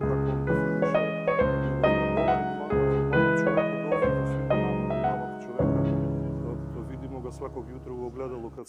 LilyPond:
<<
  \new Staff \with { instrumentName = "Grand piano" } { \time 3/4 \key cis \minor \tempo 4 = 128 gis'4 b'8. cis''16 dis''8. cis''16 | bis'4 dis''8. e''16 fis''4 | gis'4 b'8. cis''16 dis''8. cis''16 | bis'4 dis''8. e''16 fis''4 |
<cis, gis, e gis cis' e' cis''>2.~ | <cis, gis, e gis cis' e' cis''>2. | }
  \new Staff \with { instrumentName = "Grand piano" } { \clef bass \time 3/4 \key cis \minor cis,4 <e gis cis'>2 | cis,4 <fis gis dis'>2 | cis,4 <e gis e'>2 | cis,4 <fis gis dis'>2 |
r2. | r2. | }
>>